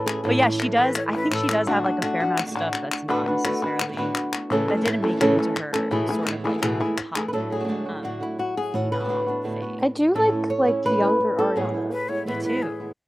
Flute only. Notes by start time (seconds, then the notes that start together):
0.79 B4
0.97 C#5
1.15 B4
1.33 A4
11.92 B4
12.09 C#5
12.27 B4
12.44 B4
12.62 G#4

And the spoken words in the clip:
But yeah, she does I think she does have like a fair amount of stuff that's not necessarily that didn't make it into her sort of like pop Yeah. um phenom phase. I do like like younger Ariana. Me too.